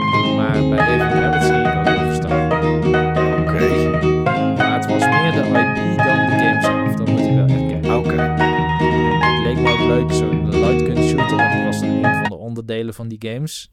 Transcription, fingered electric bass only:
0, 0, Header, 1, 2, 480
1, 0, Start_track
1, 0, Tempo, 433526
1, 868, Time_signature, 4, 2, 24, 8
1, 13617, End_track
2, 0, Start_track
2, 0, Title_t, "Fingered electric bass"
2, 0, Program_c, 0, 33
2, 0, Note_on_c, 0, 32, 107
2, 111, Note_off_c, 0, 32, 0
2, 167, Note_on_c, 0, 32, 91
2, 467, Note_off_c, 0, 32, 0
2, 540, Note_on_c, 0, 38, 84
2, 824, Note_off_c, 0, 38, 0
2, 884, Note_on_c, 0, 39, 103
2, 1186, Note_off_c, 0, 39, 0
2, 1257, Note_on_c, 0, 39, 83
2, 1743, Note_off_c, 0, 39, 0
2, 1830, Note_on_c, 0, 39, 107
2, 2030, Note_off_c, 0, 39, 0
2, 2088, Note_on_c, 0, 39, 89
2, 2388, Note_off_c, 0, 39, 0
2, 2451, Note_on_c, 0, 39, 89
2, 2739, Note_off_c, 0, 39, 0
2, 2799, Note_on_c, 0, 39, 107
2, 3103, Note_off_c, 0, 39, 0
2, 3163, Note_on_c, 0, 39, 85
2, 3655, Note_off_c, 0, 39, 0
2, 3740, Note_on_c, 0, 39, 117
2, 3945, Note_off_c, 0, 39, 0
2, 3989, Note_on_c, 0, 39, 96
2, 4298, Note_off_c, 0, 39, 0
2, 4359, Note_on_c, 0, 39, 93
2, 4653, Note_off_c, 0, 39, 0
2, 4714, Note_on_c, 0, 32, 101
2, 5021, Note_off_c, 0, 32, 0
2, 5068, Note_on_c, 0, 32, 90
2, 5567, Note_off_c, 0, 32, 0
2, 5668, Note_on_c, 0, 32, 111
2, 5870, Note_off_c, 0, 32, 0
2, 5903, Note_on_c, 0, 32, 99
2, 6215, Note_off_c, 0, 32, 0
2, 6280, Note_on_c, 0, 32, 91
2, 6573, Note_off_c, 0, 32, 0
2, 6622, Note_on_c, 0, 32, 111
2, 6934, Note_off_c, 0, 32, 0
2, 6994, Note_on_c, 0, 32, 94
2, 7490, Note_off_c, 0, 32, 0
2, 7593, Note_on_c, 0, 32, 111
2, 7793, Note_off_c, 0, 32, 0
2, 7837, Note_on_c, 0, 32, 91
2, 8035, Note_off_c, 0, 32, 0
2, 8075, Note_on_c, 0, 36, 85
2, 8289, Note_off_c, 0, 36, 0
2, 8314, Note_on_c, 0, 39, 82
2, 8529, Note_off_c, 0, 39, 0
2, 8554, Note_on_c, 0, 39, 110
2, 8860, Note_off_c, 0, 39, 0
2, 8917, Note_on_c, 0, 39, 88
2, 9411, Note_off_c, 0, 39, 0
2, 9502, Note_on_c, 0, 39, 102
2, 9706, Note_off_c, 0, 39, 0
2, 9747, Note_on_c, 0, 39, 92
2, 10056, Note_off_c, 0, 39, 0
2, 10120, Note_on_c, 0, 39, 89
2, 10412, Note_off_c, 0, 39, 0
2, 10459, Note_on_c, 0, 39, 109
2, 10771, Note_off_c, 0, 39, 0
2, 10834, Note_on_c, 0, 39, 91
2, 11328, Note_off_c, 0, 39, 0
2, 11432, Note_on_c, 0, 39, 108
2, 11630, Note_off_c, 0, 39, 0
2, 11660, Note_on_c, 0, 39, 95
2, 11971, Note_off_c, 0, 39, 0
2, 12044, Note_on_c, 0, 39, 87
2, 12333, Note_off_c, 0, 39, 0
2, 12396, Note_on_c, 0, 32, 106
2, 12700, Note_off_c, 0, 32, 0
2, 12760, Note_on_c, 0, 32, 85
2, 13251, Note_off_c, 0, 32, 0
2, 13344, Note_on_c, 0, 32, 107
2, 13545, Note_off_c, 0, 32, 0
2, 13617, End_track
0, 0, End_of_file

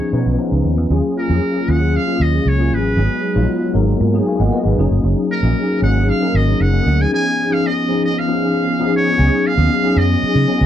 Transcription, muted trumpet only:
0, 0, Header, 1, 2, 480
1, 0, Start_track
1, 0, Tempo, 517688
1, 841, Time_signature, 4, 2, 24, 8
1, 9879, End_track
2, 0, Start_track
2, 0, Title_t, "Muted trumpet"
2, 0, Program_c, 0, 59
2, 0, Note_on_c, 0, 73, 105
2, 373, Note_off_c, 0, 73, 0
2, 1095, Note_on_c, 0, 70, 86
2, 1575, Note_on_c, 0, 78, 99
2, 1589, Note_off_c, 0, 70, 0
2, 1819, Note_on_c, 0, 77, 98
2, 1833, Note_off_c, 0, 78, 0
2, 2059, Note_on_c, 0, 75, 90
2, 2073, Note_off_c, 0, 77, 0
2, 2299, Note_on_c, 0, 73, 90
2, 2313, Note_off_c, 0, 75, 0
2, 2542, Note_on_c, 0, 71, 93
2, 2556, Note_off_c, 0, 73, 0
2, 3490, Note_off_c, 0, 71, 0
2, 4925, Note_on_c, 0, 70, 84
2, 5368, Note_off_c, 0, 70, 0
2, 5410, Note_on_c, 0, 78, 92
2, 5651, Note_on_c, 0, 77, 94
2, 5665, Note_off_c, 0, 78, 0
2, 5898, Note_on_c, 0, 75, 89
2, 5911, Note_off_c, 0, 77, 0
2, 6132, Note_on_c, 0, 78, 102
2, 6146, Note_off_c, 0, 75, 0
2, 6501, Note_on_c, 0, 80, 99
2, 6515, Note_off_c, 0, 78, 0
2, 6610, Note_off_c, 0, 80, 0
2, 6624, Note_on_c, 0, 80, 111
2, 6981, Note_on_c, 0, 77, 96
2, 6994, Note_off_c, 0, 80, 0
2, 7106, Note_on_c, 0, 75, 103
2, 7120, Note_off_c, 0, 77, 0
2, 7453, Note_off_c, 0, 75, 0
2, 7467, Note_on_c, 0, 75, 94
2, 7588, Note_on_c, 0, 77, 90
2, 7602, Note_off_c, 0, 75, 0
2, 8294, Note_off_c, 0, 77, 0
2, 8308, Note_on_c, 0, 73, 109
2, 8778, Note_on_c, 0, 77, 106
2, 8792, Note_off_c, 0, 73, 0
2, 9251, Note_on_c, 0, 75, 115
2, 9265, Note_off_c, 0, 77, 0
2, 9879, Note_off_c, 0, 75, 0
2, 9879, End_track
0, 0, End_of_file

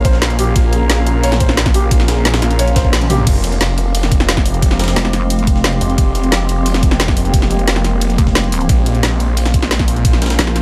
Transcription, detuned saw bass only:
0, 0, Header, 1, 2, 480
1, 0, Start_track
1, 0, Key_signature, -4, "minor"
1, 0, Tempo, 338983
1, 789, Time_signature, 4, 2, 24, 8
1, 15025, End_track
2, 0, Start_track
2, 0, Title_t, "Detuned saw bass"
2, 0, Program_c, 0, 39
2, 0, Note_on_c, 0, 34, 101
2, 769, Note_off_c, 0, 34, 0
2, 788, Note_on_c, 0, 34, 103
2, 2689, Note_off_c, 0, 34, 0
2, 2708, Note_on_c, 0, 34, 98
2, 3409, Note_off_c, 0, 34, 0
2, 3428, Note_on_c, 0, 34, 101
2, 4609, Note_off_c, 0, 34, 0
2, 4628, Note_on_c, 0, 29, 102
2, 5089, Note_off_c, 0, 29, 0
2, 5108, Note_on_c, 0, 29, 100
2, 7009, Note_off_c, 0, 29, 0
2, 8229, Note_on_c, 0, 29, 100
2, 8449, Note_off_c, 0, 29, 0
2, 8468, Note_on_c, 0, 29, 103
2, 8929, Note_off_c, 0, 29, 0
2, 8949, Note_on_c, 0, 29, 98
2, 10850, Note_off_c, 0, 29, 0
2, 10869, Note_on_c, 0, 29, 96
2, 11569, Note_off_c, 0, 29, 0
2, 12308, Note_on_c, 0, 34, 102
2, 12769, Note_off_c, 0, 34, 0
2, 12789, Note_on_c, 0, 34, 98
2, 14689, Note_off_c, 0, 34, 0
2, 15025, End_track
0, 0, End_of_file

